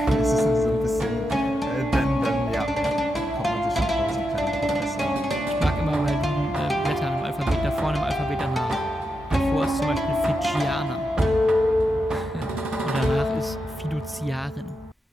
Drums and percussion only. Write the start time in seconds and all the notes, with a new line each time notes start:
0.07 riq, frame drum
0.38 riq, frame drum
1.00 riq, frame drum
1.30 riq, frame drum
1.61 riq
1.92 riq, frame drum
2.22 riq, frame drum
2.85 riq, frame drum
3.15 riq, frame drum
3.47 riq
3.77 riq, frame drum
4.08 riq, frame drum
4.39 riq
4.69 riq, frame drum
5.01 riq, frame drum
5.16 riq
5.31 riq
5.47 riq
5.61 riq, darbuka dum, frame drum
5.93 riq, darbuka tek, frame drum
6.24 darbuka ka
6.55 riq, darbuka tek, frame drum
6.85 riq, darbuka tek, frame drum
7.18 riq
7.47 riq, frame drum, darbuka dum
7.78 riq, darbuka tek, frame drum
8.09 darbuka ka
8.39 riq, darbuka tek, frame drum
8.70 riq, darbuka tek, frame drum
9.02 riq
9.31 riq, frame drum, darbuka dum
9.62 riq, darbuka tek, frame drum
9.93 darbuka ka
10.24 riq, darbuka tek, frame drum
10.55 riq, darbuka tek, frame drum
10.87 riq
11.17 riq, darbuka dum, frame drum
11.49 riq, darbuka tek, frame drum
11.80 riq, darbuka ka
12.11 riq, darbuka tek, frame drum
12.42 riq, darbuka tek, frame drum
12.49 riq, darbuka ka
12.57 riq, darbuka tek
12.65 riq, darbuka ka
12.72 riq, darbuka tek
12.80 riq, darbuka ka
12.88 riq, darbuka tek
12.95 riq, darbuka ka
13.03 riq, darbuka dum, frame drum